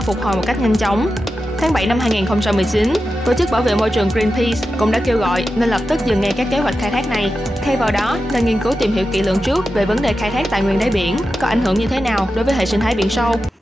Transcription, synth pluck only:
0.01 0.05 F#4 medium
0.12 0.21 A3 medium
0.33 0.39 F#4 medium
0.43 0.50 A3 medium
0.54 0.60 A3 loud
0.75 0.78 F#4 medium
0.85 0.95 A3 medium
1.06 1.12 F#4 medium
1.17 1.23 A3 medium
1.27 1.33 A3 loud
1.48 1.52 F#4 medium
1.58 1.68 A3 medium
1.79 1.86 F#4 medium
1.90 1.96 A3 medium
2.00 2.07 A3 loud
2.21 2.25 F#4 medium
2.32 2.42 A3 medium
2.53 2.59 F#4 medium
2.63 2.70 A3 medium
2.74 2.80 A3 loud
2.95 2.99 F#4 medium
3.05 3.15 A3 medium
3.26 3.33 F#4 medium
3.37 3.43 A3 medium
3.47 3.54 A3 loud
3.68 3.72 F#4 medium
3.79 3.88 A3 medium
4.00 4.06 F#4 medium
4.10 4.17 A3 medium
4.21 4.27 A3 loud
4.42 4.48 C4 medium
4.52 4.56 D4 loud
4.63 4.69 A4 medium
4.73 4.77 C4 medium
4.84 4.90 A3 medium
4.94 5.04 F#4 loud
5.15 5.25 B4 medium
5.26 5.35 B3 medium
5.47 5.53 G4 medium
5.57 5.64 B3 medium
5.68 5.74 B3 loud
5.89 5.98 B4 medium
5.99 6.09 B3 medium
6.20 6.26 G4 medium
6.31 6.37 B3 medium
6.41 6.47 B3 loud
6.62 6.72 B4 medium
6.72 6.82 B3 medium
6.93 7.00 G4 medium
7.04 7.10 B3 medium
7.14 7.21 B3 loud
7.35 7.45 B4 medium
7.46 7.55 B3 medium
7.67 7.73 G4 medium
7.77 7.84 B3 medium
7.88 7.94 B3 loud
8.09 8.18 B4 medium
8.19 8.29 B3 medium
8.40 8.47 F#4 medium
8.51 8.57 A#3 medium
8.61 8.68 A#3 loud
8.82 8.92 A#4 medium
8.93 9.02 A#3 medium
9.14 9.20 F#4 medium
9.24 9.31 A#3 medium
9.35 9.41 A#3 loud
9.56 9.65 A#4 medium
9.66 9.76 A#3 medium
9.87 9.94 F#4 medium
9.98 10.04 A#3 medium
10.08 10.15 A#3 loud
10.29 10.39 A#4 medium
10.40 10.49 A#3 medium
10.61 10.67 F#4 medium
10.71 10.77 A#3 medium
10.82 10.88 A#3 loud
11.03 11.12 A#4 medium
11.13 11.17 C#4 medium
11.24 11.30 A#3 medium
11.34 11.40 F4 medium
11.45 11.48 A#4 medium
11.55 11.59 C#4 medium
11.76 11.82 A3 loud
11.97 12.07 A4 medium
12.07 12.17 A3 medium
12.28 12.32 A4 loud
12.39 12.45 A3 medium
12.49 12.56 A3 loud
12.70 12.80 A4 medium
12.81 12.90 A3 medium
13.02 13.06 A4 loud
13.12 13.19 A3 medium
13.23 13.29 A3 loud
13.44 13.49 A4 medium

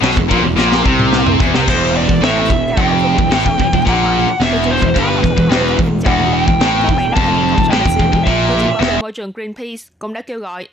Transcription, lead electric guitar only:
1.69 1.94 C5 medium
1.97 2.24 D5 medium
2.24 2.80 E5 medium
2.78 3.83 G5 loud
3.89 4.44 F#5 medium
4.43 4.71 E5 medium
4.71 4.98 C5 medium
5.00 5.76 B4 medium
6.07 6.33 F#5 medium
6.34 7.13 G5 loud
7.14 7.70 A5 loud
7.71 8.27 G5 loud
8.23 9.01 E5 medium

